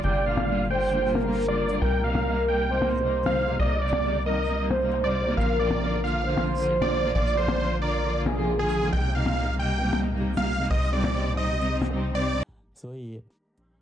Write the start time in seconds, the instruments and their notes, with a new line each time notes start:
0.04 analog synth bass G1, string section D3 G3 A#3 F4, soft synth lead D5, supersaw synth G5
0.26 string section D3 G3 A#3 F4, supersaw synth F5
0.37 percussion blips
0.48 string section D3 G3 A#3 F4
0.70 string section D3 G3 A#3 F4, soft synth lead C5, supersaw synth G5
0.93 string section D3 G3 A#3 F4
1.04 string section D3 G3 A#3 F4
1.15 soft synth lead A#4, percussion blips
1.26 string section D3 G3 A#3 F4
1.48 string section D3 G3 A#3 F4, supersaw synth D5
1.71 string section D3 G3 A#3 F4
1.82 analog synth bass C2, string section C3 G3 A#3 D#4, soft synth lead A#4, supersaw synth G5
2.04 string section C3 G3 A#3 D#4, supersaw synth F5
2.15 percussion blips
2.26 string section C3 G3 A#3 D#4
2.48 string section C3 G3 A#3 D#4, supersaw synth G5
2.71 string section C3 G3 A#3 D#4, soft synth lead C5
2.82 string section C3 G3 A#3 D#4, percussion blips
3.04 string section C3 G3 A#3 D#4
3.26 string section C3 G3 A#3 D#4, supersaw synth F5, percussion blips
3.48 string section C3 G3 A#3 D#4
3.59 analog synth bass C2, string section C3 G3 A#3 D#4, soft synth lead D5, supersaw synth D#5
3.82 string section C3 G3 A#3 D#4, supersaw synth D5
3.93 percussion blips
4.04 string section C3 G3 A#3 D#4
4.26 string section C3 G3 A#3 D#4, soft synth lead A#4, supersaw synth D#5
4.48 string section C3 G3 A#3 D#4
4.59 string section C3 G3 A#3 D#4
4.71 soft synth lead C5, percussion blips
4.82 string section C3 G3 A#3 D#4
5.04 string section C3 G3 A#3 D#4, supersaw synth D5
5.26 string section C3 G3 A#3 D#4
5.37 analog synth bass A#1, string section D3 F3 A#3 F4, soft synth lead A#4, supersaw synth F5
5.59 string section D3 F3 A#3 F4, supersaw synth D5
5.71 percussion blips
5.82 string section D3 F3 A#3 F4
6.04 string section D3 F3 A#3 F4, supersaw synth F5
6.26 string section D3 F3 A#3 F4, soft synth lead C5
6.37 string section D3 F3 A#3 F4, percussion blips
6.60 string section D3 F3 A#3 F4
6.82 string section D3 F3 A#3 F4, supersaw synth D5, percussion blips
7.04 string section D3 F3 A#3 F4
7.15 analog synth bass A#1, string section D3 F3 A#3 F4, soft synth lead D5, supersaw synth D5
7.37 string section D3 F3 A#3 F4, supersaw synth C5
7.48 percussion blips
7.60 string section D3 F3 A#3 F4
7.82 string section D3 F3 A#3 F4, soft synth lead A#4, supersaw synth D5
8.04 string section D3 F3 A#3 F4
8.15 string section D3 F3 A#3 F4
8.26 soft synth lead G#4, percussion blips
8.37 string section D3 F3 A#3 F4
8.59 string section D3 F3 A#3 F4, supersaw synth G#4
8.82 string section D3 F3 A#3 F4
8.93 analog synth bass C2, string section C3 G3 A#3 D#4, supersaw synth G5
9.15 string section C3 G3 A#3 D#4, supersaw synth F5
9.26 percussion blips
9.37 string section C3 G3 A#3 D#4
9.59 string section C3 G3 A#3 D#4, supersaw synth G5
9.82 string section C3 G3 A#3 D#4
9.93 string section C3 G3 A#3 D#4, percussion blips
10.15 string section C3 G3 A#3 D#4
10.37 string section C3 G3 A#3 D#4, supersaw synth F5, percussion blips
10.60 string section C3 G3 A#3 D#4
10.71 analog synth bass C2, string section C3 G3 C4 D#4, supersaw synth D#5
10.93 string section C3 G3 C4 D#4, supersaw synth D5
11.04 percussion blips
11.15 string section C3 G3 C4 D#4
11.37 string section C3 G3 C4 D#4, supersaw synth D#5
11.59 string section C3 G3 C4 D#4
11.70 string section C3 G3 C4 D#4
11.82 percussion blips
11.93 string section C3 G3 C4 D#4
12.15 string section C3 G3 C4 D#4, supersaw synth D5
12.37 string section C3 G3 C4 D#4